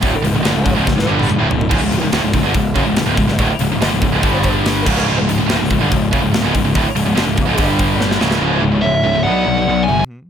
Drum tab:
CC |----------------|x---------------|--------------x-|----------------|
HH |o-o-o-o---------|--o-o-o-o-o-o-o-|o-o-o-o-o-o-o---|--o-o-o-o-o-o-o-|
SD |----o---oo------|----o-------o--o|----o-------o--o|----o-------o---|
T1 |-----------o----|----------------|----------------|----------------|
T2 |------------o---|----------------|----------------|----------------|
FT |--------------oo|----------------|----------------|----------------|
BD |o-----o-o-------|o-----o-o-o---o-|o-----o-o-o---o-|------o-o-o---o-|

CC |----------------|----------------|
HH |o-o-o-o-o-o-----|----------------|
SD |----o-------oooo|----------------|
T1 |----------------|----------------|
T2 |----------------|----------------|
FT |----------------|----------------|
BD |o-----o-o-o-----|----------------|